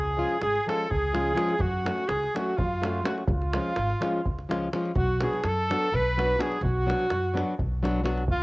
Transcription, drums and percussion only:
0.29 davul high soft
0.42 davul high medium
0.56 davul high soft
0.69 davul high medium
0.91 davul low medium
1.15 davul high medium
1.38 davul high medium
1.49 davul high soft
1.60 davul low medium
1.86 davul high medium
1.98 davul high soft
2.09 davul high medium
2.23 davul high soft
2.36 davul high medium
2.58 davul low loud
2.83 davul high medium
3.05 davul high medium
3.18 davul high soft
3.28 davul low loud
3.42 davul high soft
3.53 davul high medium
3.76 davul high medium
3.90 davul high soft
4.02 davul high medium
4.26 davul low medium
4.39 davul high soft
4.51 davul high medium
4.73 davul high medium
4.85 davul high soft
4.96 davul low medium
5.21 davul high medium
5.33 davul high soft
5.44 davul high medium
5.71 davul high medium
5.94 davul low medium
6.19 davul high medium
6.41 davul high medium
6.52 davul high soft
6.63 davul low medium
6.90 davul high medium
6.99 davul high soft
7.10 davul high medium
7.37 davul high medium
7.59 davul low medium
7.85 davul high medium
8.06 davul high medium
8.18 davul high soft
8.28 davul low medium

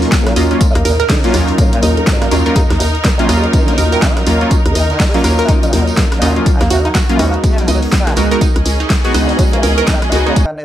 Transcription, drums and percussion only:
0.02 closed hi-hat soft
0.12 kick loud
0.12 snare loud
0.12 closed hi-hat medium
0.12 tambourine medium
0.26 cross-stick medium
0.26 snare soft
0.26 closed hi-hat medium
0.36 open hi-hat loud
0.36 tambourine medium
0.51 closed hi-hat soft
0.61 kick loud
0.61 closed hi-hat medium
0.61 tambourine loud
0.75 cross-stick medium
0.75 closed hi-hat medium
0.85 open hi-hat loud
0.85 tambourine medium
1.00 snare soft
1.00 closed hi-hat soft
1.09 kick loud
1.09 snare loud
1.09 closed hi-hat medium
1.09 open hi-hat medium
1.24 closed hi-hat medium
1.34 cross-stick medium
1.34 open hi-hat loud
1.34 tambourine medium
1.47 closed hi-hat soft
1.58 kick loud
1.58 closed hi-hat medium
1.58 tambourine medium
1.73 closed hi-hat medium
1.82 open hi-hat loud
1.82 tambourine medium
1.97 closed hi-hat soft
2.07 kick loud
2.07 snare loud
2.07 closed hi-hat medium
2.07 tambourine loud
2.22 cross-stick medium
2.22 snare soft
2.22 closed hi-hat medium
2.31 snare medium
2.31 open hi-hat loud
2.31 tambourine medium
2.46 closed hi-hat soft
2.55 kick loud
2.55 closed hi-hat medium
2.55 tambourine medium
2.70 cross-stick medium
2.70 snare soft
2.70 closed hi-hat medium
2.80 open hi-hat loud
2.80 tambourine medium
2.95 closed hi-hat soft
3.04 kick loud
3.04 snare loud
3.04 closed hi-hat medium
3.04 tambourine medium
3.19 snare soft
3.19 closed hi-hat medium
3.29 cross-stick medium
3.29 open hi-hat loud
3.29 tambourine medium
3.44 closed hi-hat soft
3.53 kick loud
3.53 closed hi-hat medium
3.53 tambourine medium
3.68 snare medium
3.68 closed hi-hat medium
3.78 open hi-hat loud
3.78 tambourine medium
3.92 closed hi-hat soft
4.02 kick loud
4.02 snare loud
4.02 closed hi-hat medium
4.02 tambourine medium
4.17 cross-stick medium
4.17 snare soft
4.17 closed hi-hat medium
4.27 open hi-hat loud
4.27 tambourine medium
4.41 closed hi-hat soft
4.51 kick loud
4.51 closed hi-hat medium
4.51 tambourine medium
4.66 cross-stick medium
4.66 closed hi-hat medium
4.75 open hi-hat loud
4.75 tambourine medium
4.90 snare soft
4.90 closed hi-hat soft
5.00 kick loud
5.00 snare loud
5.00 closed hi-hat medium
5.00 open hi-hat medium
5.14 closed hi-hat medium
5.24 cross-stick medium
5.24 open hi-hat loud
5.24 tambourine medium
5.39 snare soft
5.39 closed hi-hat soft
5.49 kick loud
5.49 closed hi-hat medium
5.49 tambourine medium
5.63 closed hi-hat soft
5.63 tambourine medium
5.73 snare soft
5.73 open hi-hat loud
5.87 closed hi-hat soft
5.87 tambourine medium
5.97 kick loud
5.97 snare loud
5.97 closed hi-hat medium
5.97 tambourine loud
6.12 cross-stick medium
6.12 snare soft
6.12 closed hi-hat soft
6.22 snare medium
6.22 open hi-hat loud
6.22 tambourine medium
6.36 closed hi-hat soft
6.46 kick loud
6.46 closed hi-hat medium
6.46 tambourine medium
6.61 cross-stick medium
6.61 snare soft
6.61 closed hi-hat medium
6.70 open hi-hat loud
6.70 tambourine medium
6.85 closed hi-hat soft
6.94 kick loud
6.94 snare loud
6.94 closed hi-hat medium
6.94 tambourine medium
7.09 snare soft
7.09 closed hi-hat medium
7.19 cross-stick medium
7.19 open hi-hat loud
7.19 tambourine medium
7.34 closed hi-hat soft
7.44 kick loud
7.44 closed hi-hat medium
7.44 tambourine medium
7.58 snare soft
7.58 closed hi-hat soft
7.68 open hi-hat loud
7.68 tambourine medium
7.82 closed hi-hat soft
7.92 kick loud
7.92 snare loud
7.92 closed hi-hat medium
7.92 tambourine medium
8.07 cross-stick medium
8.07 snare soft
8.07 closed hi-hat soft
8.16 open hi-hat loud
8.16 tambourine medium
8.31 closed hi-hat soft
8.41 kick loud
8.41 closed hi-hat medium
8.41 tambourine medium
8.56 cross-stick medium
8.56 closed hi-hat medium
8.65 open hi-hat loud
8.65 tambourine medium
8.80 snare soft
8.80 closed hi-hat soft
8.90 kick loud
8.90 snare loud
8.90 closed hi-hat medium
8.90 open hi-hat medium
9.05 closed hi-hat medium
9.14 cross-stick medium
9.14 open hi-hat loud
9.14 tambourine medium
9.29 closed hi-hat soft
9.39 kick loud
9.39 closed hi-hat medium
9.39 tambourine medium
9.53 closed hi-hat medium
9.63 open hi-hat loud
9.63 tambourine medium
9.78 closed hi-hat soft
9.87 kick loud
9.87 snare loud
9.87 closed hi-hat medium
9.87 tambourine medium
10.02 cross-stick medium
10.02 snare soft
10.02 closed hi-hat medium
10.12 snare medium
10.12 open hi-hat loud
10.12 tambourine medium
10.27 closed hi-hat soft
10.36 kick loud
10.36 closed hi-hat medium
10.36 tambourine medium

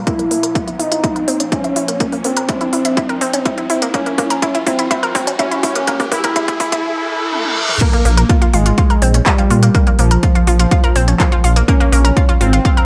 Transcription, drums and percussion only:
0.07 kick loud
0.07 closed hi-hat soft
0.19 closed hi-hat soft
0.31 open hi-hat loud
0.43 closed hi-hat medium
0.55 kick loud
0.55 closed hi-hat soft
0.68 closed hi-hat soft
0.80 open hi-hat loud
0.92 closed hi-hat medium
1.04 kick loud
1.04 closed hi-hat medium
1.16 closed hi-hat soft
1.28 open hi-hat loud
1.40 closed hi-hat medium
1.52 kick loud
1.52 closed hi-hat medium
1.64 closed hi-hat soft
1.76 open hi-hat loud
1.88 closed hi-hat medium
2.00 kick loud
2.00 closed hi-hat medium
2.12 open hi-hat medium
2.24 open hi-hat loud
2.37 closed hi-hat medium
2.49 kick loud
2.49 closed hi-hat medium
2.61 closed hi-hat soft
2.73 open hi-hat loud
2.85 closed hi-hat medium
2.97 kick loud
2.97 closed hi-hat medium
3.09 closed hi-hat soft
3.21 open hi-hat loud
3.33 closed hi-hat medium
3.45 kick loud
3.45 closed hi-hat medium
3.58 closed hi-hat soft
3.70 open hi-hat loud
3.82 closed hi-hat medium
3.94 kick loud
3.94 closed hi-hat medium
4.06 closed hi-hat soft
4.18 kick loud
4.18 open hi-hat loud
4.30 closed hi-hat medium
4.42 kick loud
4.42 closed hi-hat medium
4.55 closed hi-hat soft
4.66 kick loud
4.66 open hi-hat loud
4.79 closed hi-hat medium
4.91 kick loud
4.91 closed hi-hat medium
5.03 closed hi-hat soft
5.15 kick loud
5.15 open hi-hat loud
5.27 closed hi-hat medium
5.39 kick loud
5.39 closed hi-hat medium
5.51 closed hi-hat soft
5.63 kick loud
5.63 open hi-hat loud
5.75 closed hi-hat medium
5.87 kick loud
5.87 closed hi-hat medium
6.00 kick medium
6.00 open hi-hat medium
6.12 kick loud
6.12 open hi-hat loud
6.24 kick loud
6.24 closed hi-hat medium
6.36 kick loud
6.36 closed hi-hat medium
6.48 kick medium
6.48 closed hi-hat soft
6.60 kick loud
6.60 open hi-hat loud
6.72 kick medium
6.72 closed hi-hat medium
7.33 high tom medium
7.45 high tom medium
7.69 mid tom medium
7.81 kick loud
7.81 closed hi-hat medium
7.81 crash loud
7.93 closed hi-hat soft
8.05 open hi-hat loud
8.17 closed hi-hat medium
8.29 kick loud
8.29 closed hi-hat medium
8.42 closed hi-hat soft
8.54 open hi-hat medium
8.66 closed hi-hat medium
8.78 kick loud
8.78 closed hi-hat medium
8.90 closed hi-hat soft
9.02 open hi-hat loud
9.14 closed hi-hat medium
9.26 kick loud
9.26 clap loud
9.26 closed hi-hat medium
9.38 closed hi-hat soft
9.50 open hi-hat medium
9.63 closed hi-hat medium
9.75 kick loud
9.75 closed hi-hat medium
9.87 closed hi-hat soft
9.99 open hi-hat loud
10.11 closed hi-hat medium
10.23 kick loud
10.23 closed hi-hat medium
10.35 closed hi-hat soft
10.47 open hi-hat loud
10.59 closed hi-hat medium
10.71 kick loud
10.71 closed hi-hat medium
10.84 closed hi-hat soft
10.96 open hi-hat loud
11.08 closed hi-hat medium
11.20 kick loud
11.20 clap loud
11.20 closed hi-hat medium
11.32 closed hi-hat soft
11.44 open hi-hat loud
11.56 closed hi-hat medium
11.68 kick loud
11.68 closed hi-hat medium
11.81 closed hi-hat soft
11.93 open hi-hat loud
12.05 closed hi-hat medium
12.17 kick loud
12.17 closed hi-hat medium
12.29 closed hi-hat soft
12.41 open hi-hat loud
12.53 closed hi-hat medium
12.65 kick loud
12.65 closed hi-hat medium
12.77 closed hi-hat soft

